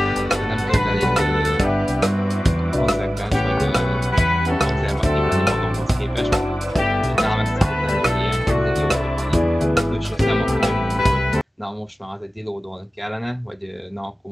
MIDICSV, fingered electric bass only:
0, 0, Header, 1, 2, 480
1, 0, Start_track
1, 0, Key_signature, 1, "major"
1, 0, Tempo, 430108
1, 1778, Time_signature, 4, 2, 24, 8
1, 12735, End_track
2, 0, Start_track
2, 0, Title_t, "Fingered electric bass"
2, 0, Program_c, 0, 33
2, 0, Note_on_c, 0, 31, 97
2, 126, Note_off_c, 0, 31, 0
2, 179, Note_on_c, 0, 30, 74
2, 318, Note_off_c, 0, 30, 0
2, 350, Note_on_c, 0, 31, 76
2, 753, Note_off_c, 0, 31, 0
2, 822, Note_on_c, 0, 33, 89
2, 1086, Note_off_c, 0, 33, 0
2, 1143, Note_on_c, 0, 35, 86
2, 1280, Note_off_c, 0, 35, 0
2, 1313, Note_on_c, 0, 38, 81
2, 1714, Note_off_c, 0, 38, 0
2, 1783, Note_on_c, 0, 31, 100
2, 2046, Note_off_c, 0, 31, 0
2, 2103, Note_on_c, 0, 36, 72
2, 2240, Note_off_c, 0, 36, 0
2, 2269, Note_on_c, 0, 43, 70
2, 2672, Note_off_c, 0, 43, 0
2, 2741, Note_on_c, 0, 40, 82
2, 3004, Note_off_c, 0, 40, 0
2, 3057, Note_on_c, 0, 36, 71
2, 3196, Note_off_c, 0, 36, 0
2, 3224, Note_on_c, 0, 32, 81
2, 3629, Note_off_c, 0, 32, 0
2, 3702, Note_on_c, 0, 33, 98
2, 3964, Note_off_c, 0, 33, 0
2, 4020, Note_on_c, 0, 37, 86
2, 4157, Note_off_c, 0, 37, 0
2, 4181, Note_on_c, 0, 35, 81
2, 4586, Note_off_c, 0, 35, 0
2, 4661, Note_on_c, 0, 40, 84
2, 5066, Note_off_c, 0, 40, 0
2, 5138, Note_on_c, 0, 37, 82
2, 5544, Note_off_c, 0, 37, 0
2, 5616, Note_on_c, 0, 38, 93
2, 5880, Note_off_c, 0, 38, 0
2, 5934, Note_on_c, 0, 42, 76
2, 6074, Note_off_c, 0, 42, 0
2, 6106, Note_on_c, 0, 33, 79
2, 6509, Note_off_c, 0, 33, 0
2, 6580, Note_on_c, 0, 35, 79
2, 6896, Note_off_c, 0, 35, 0
2, 6896, Note_on_c, 0, 33, 83
2, 7034, Note_off_c, 0, 33, 0
2, 7058, Note_on_c, 0, 30, 80
2, 7464, Note_off_c, 0, 30, 0
2, 7541, Note_on_c, 0, 31, 94
2, 7803, Note_off_c, 0, 31, 0
2, 7849, Note_on_c, 0, 35, 87
2, 7990, Note_off_c, 0, 35, 0
2, 8025, Note_on_c, 0, 33, 74
2, 8494, Note_off_c, 0, 33, 0
2, 8494, Note_on_c, 0, 38, 81
2, 8901, Note_off_c, 0, 38, 0
2, 8976, Note_on_c, 0, 35, 87
2, 9382, Note_off_c, 0, 35, 0
2, 9456, Note_on_c, 0, 36, 88
2, 9720, Note_off_c, 0, 36, 0
2, 9768, Note_on_c, 0, 38, 74
2, 9910, Note_off_c, 0, 38, 0
2, 9929, Note_on_c, 0, 36, 76
2, 10416, Note_off_c, 0, 36, 0
2, 10416, Note_on_c, 0, 40, 92
2, 10680, Note_off_c, 0, 40, 0
2, 10722, Note_on_c, 0, 38, 74
2, 10866, Note_off_c, 0, 38, 0
2, 10882, Note_on_c, 0, 32, 89
2, 11295, Note_off_c, 0, 32, 0
2, 11376, Note_on_c, 0, 33, 91
2, 11641, Note_off_c, 0, 33, 0
2, 11687, Note_on_c, 0, 36, 79
2, 11830, Note_off_c, 0, 36, 0
2, 11850, Note_on_c, 0, 33, 79
2, 12261, Note_off_c, 0, 33, 0
2, 12338, Note_on_c, 0, 36, 89
2, 12602, Note_off_c, 0, 36, 0
2, 12640, Note_on_c, 0, 38, 78
2, 12735, Note_off_c, 0, 38, 0
2, 12735, End_track
0, 0, End_of_file